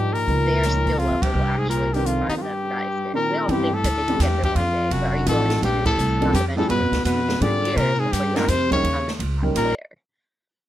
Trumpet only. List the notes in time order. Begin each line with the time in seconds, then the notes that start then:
Already playing: G4
0.13 A#4
0.98 F4
1.22 G4
1.58 G#4
1.70 A#4
1.94 G4
2.06 F4
2.29 D#4
2.38 F4 G4
3.15 A#4
3.51 G4
3.74 A4
4.22 G4
4.45 G4
4.56 F4
4.92 F#4
5.29 A4
5.64 G4
5.87 A4
6.35 G4
6.58 A4
6.70 B4
7.06 B4
7.42 D5
7.77 A#4
8.00 G#4
8.12 G4
8.36 A#4
8.49 C5
8.73 C#5
9.57 A#4